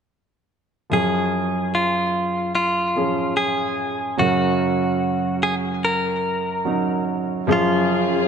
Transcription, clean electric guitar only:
0.93 G#4
1.75 F4
2.55 F4
3.37 G#4
4.19 F#4
5.43 G#4
5.85 A#4
7.53 F4

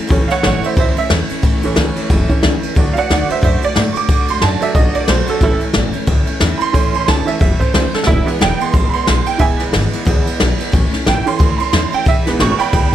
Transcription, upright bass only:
0.11 A1
0.31 muted upright bass stroke
0.45 A1
0.65 muted upright bass stroke
0.77 D2
0.97 muted upright bass stroke
1.10 E2
1.30 muted upright bass stroke
1.43 A1
1.63 A1
1.76 C#2
1.97 muted upright bass stroke
2.10 F#1
2.44 C#2
2.64 muted upright bass stroke
2.77 D2
2.97 muted upright bass stroke
3.10 D2
3.30 muted upright bass stroke
3.43 F#2
3.64 muted upright bass stroke
3.77 A2
3.96 muted upright bass stroke
4.09 D2
4.28 D2
4.43 F#2
4.62 muted upright bass stroke
4.75 B1
4.95 muted upright bass stroke
5.08 B1
5.28 muted upright bass stroke
5.41 A1
5.61 muted upright bass stroke
5.75 A1
5.95 muted upright bass stroke
6.07 D2
6.29 muted upright bass stroke
6.41 E2
6.60 muted upright bass stroke
6.74 A1
6.94 A1
7.08 C#2
7.28 muted upright bass stroke
7.42 F#1
7.74 C#2
7.94 muted upright bass stroke
8.07 E1
8.27 muted upright bass stroke
8.41 E1
8.74 A1
8.94 muted upright bass stroke
9.08 B1
9.40 E1
9.60 E1
9.74 G#1
9.94 muted upright bass stroke
10.07 D2
10.27 muted upright bass stroke
10.41 B1
10.60 muted upright bass stroke
10.74 A1
10.93 muted upright bass stroke
11.07 A1
11.25 muted upright bass stroke
11.40 D2
11.59 muted upright bass stroke
11.73 E2
11.93 muted upright bass stroke
12.06 E1
12.26 E1
12.39 G#1
12.59 muted upright bass stroke
12.73 D2

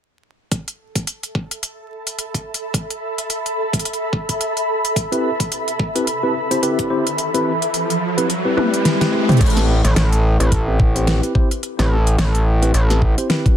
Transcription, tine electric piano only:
5.12 C4 E4 G4 B4
5.95 C4 E4 G4 B4
6.23 C4 E4 G4 B4
6.51 C4 E4 G4 C5
6.62 C4 E4 G4 B4
6.90 C4 E4 G4 C5
7.34 C4 E4 G4 B4
8.17 C4 E4 G4 B4
8.45 C4 E4 G4 B4
8.57 C4 E4 G4 B4
9.01 C4 E4 G4 B4
9.12 C4 E4 G4 B4
9.29 C4 E4 G4 C5
9.57 C4 E4 G4 B4
10.40 C4 E4 G4 B4
10.67 C4 E4 G4 B4
10.95 C4 E4 G4 C5
11.07 C4 E4 G4 B4
11.35 C4 E4 G4 C5
11.79 C4 E4 G4 B4
12.62 C4 E4 G4 B4
12.90 C4 E4 G4 B4
13.18 C4 E4 G4 C5
13.30 C4 E4 G4 B4

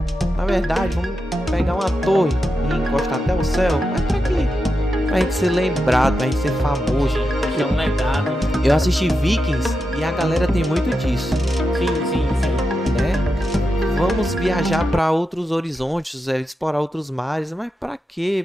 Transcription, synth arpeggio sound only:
0.21 F3
0.49 F4
0.76 A#3
1.32 F3
1.47 D#4
1.60 F#3
2.03 D#3
2.15 D#3
2.43 F3
2.71 F4
2.99 A#3
3.54 F3
3.70 D#4
3.82 F#3
4.25 C3
4.37 C3
4.65 D#3
4.93 G#4
5.21 C4
5.76 D#3
5.92 D#4
6.04 G#3
6.47 C3
6.60 C3
6.87 D#3
7.15 G#4
7.43 C4
7.86 G#4
7.99 C3
8.14 G#3
8.26 D#3
8.54 D#4
8.70 C3
8.82 C3
9.10 D#3
9.37 D#4
9.65 A#3
10.21 D#3
10.36 C4
10.49 G3
10.76 D#4
10.92 C3
11.04 C3
11.32 D#3
11.60 D#4
11.87 A#3
12.43 D#3
12.58 C4
12.71 G3
12.98 G4
13.14 D3
13.26 D3
13.54 G3
13.82 G4
14.10 A#3
14.65 G3
14.81 D4
14.93 A3

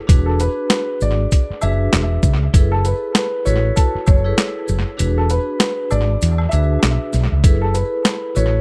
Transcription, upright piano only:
0.26 A4
0.41 B4
0.71 B4
1.02 D5
1.62 E5
2.72 A4
2.85 B4
3.15 B4
3.45 C#5
3.76 A4
4.08 C#5
5.18 A4
5.31 B4
5.60 B4
5.91 D5
6.49 E5
7.62 A4
7.74 B4
8.06 B4
8.36 C#5

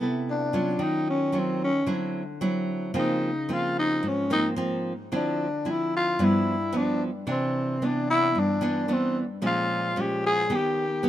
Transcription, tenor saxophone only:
0.30 D4
0.83 D#4
1.10 C#4
1.39 C4
1.64 C#4
2.99 D#4
3.54 F4
3.79 D#4
4.08 C#4
4.33 D#4
5.16 D4
5.71 E4
5.96 F4
6.24 E4
6.78 D4
7.31 C4
7.86 D4
8.10 E4
8.39 D4
8.93 C4
9.46 F4
10.00 G4
10.26 G#4
10.55 G4

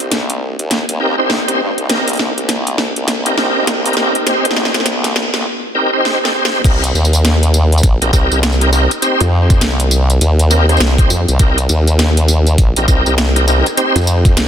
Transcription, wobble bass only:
0.00 C2
0.59 D#2
0.89 D#2
1.18 C2
1.59 G2
1.78 C2
1.89 C2
2.37 C2
2.97 C2
3.56 C2
4.45 A#1
4.75 C2
5.35 C2
6.64 C2
6.94 D#2
7.83 A#1
8.01 A#1
8.13 C2
8.31 C2
9.21 F2
9.61 C2
10.21 D#2
10.80 C2
11.10 F2
11.28 C2
11.40 C2
11.69 D#2
12.58 A#1
12.77 A#1
12.88 C2
13.06 C2
13.95 F2
14.37 C2

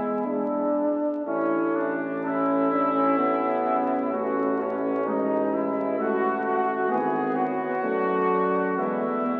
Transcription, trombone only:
Already playing: G#3
0.26 D4
1.27 E4
2.24 C#4
2.71 D4
2.95 C#4
3.18 B3
4.12 A3
5.07 G#3
5.99 A3
6.90 B3
7.83 A3
8.79 G#3
9.02 A3
9.25 B3

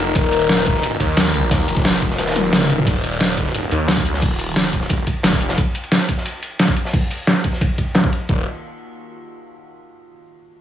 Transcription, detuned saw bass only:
Already playing: F1
0.15 D#1
1.00 D#2
1.51 D#2
1.68 F1
2.19 D#1
2.87 D#1
3.71 D#2
4.22 D#1
5.24 F1
8.29 D#1

